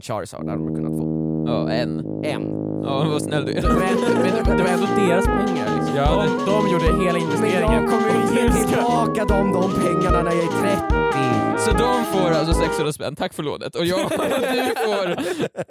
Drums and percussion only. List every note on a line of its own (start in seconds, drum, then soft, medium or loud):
3.65 kick medium
3.86 snare soft
3.96 snare soft
4.05 snare soft
4.26 snare soft
4.45 kick medium
4.65 snare soft
4.76 snare soft
4.85 snare soft
5.25 kick medium
5.45 snare soft
5.54 snare soft
5.66 snare soft
5.86 snare soft
6.06 kick medium
6.26 snare soft
6.37 snare soft
6.48 snare soft
6.58 snare soft
6.67 snare soft
6.78 snare soft
6.86 kick medium
7.09 snare soft
7.18 snare soft
7.29 snare soft
7.48 snare soft
7.68 kick medium
7.89 snare soft
7.98 snare soft
8.08 snare soft
8.48 kick medium
8.69 snare soft
8.79 snare soft
8.89 snare soft
9.29 kick medium
9.61 snare soft
9.68 snare soft
9.79 snare soft
10.00 snare soft
10.09 kick medium
10.29 snare soft
10.39 snare soft
10.49 snare soft
10.69 snare soft
10.90 kick medium
11.10 snare soft
11.21 snare soft
11.32 snare soft
11.71 kick medium
11.92 snare soft
12.02 snare soft
12.11 snare soft
12.32 snare soft
12.52 kick medium
12.62 snare soft
12.71 snare soft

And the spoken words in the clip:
Charizard, hade de kunnat få. ja, en. En. Ja, vad snäll du Det är. var, en- men det var- det var ändå deras pengar liksom. Ja, de, de gjorde hela Men investeringen. jag kommer ju ge du ska- tillbaka dem de pengarna när jag är 30. Ja. Så de får alltså 600 spänn, tack för lånet, och jag, du får,